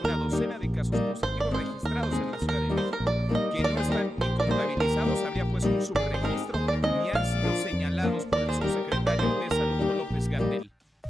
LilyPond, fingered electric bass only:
\new Staff \with { instrumentName = "Fingered electric bass" } { \clef bass \time 2/4 \key ees \major \tempo 4 = 101 ees,4 bes,,4 | aes,,4 ees,4 | ees,4 bes,,4 | ees,4 bes,,4 |
ees,4 bes,,4 | aes,,4 ees,4 | bes,,4 f,4 | ees,4 bes,,4 |
ees,4 bes,,4 | }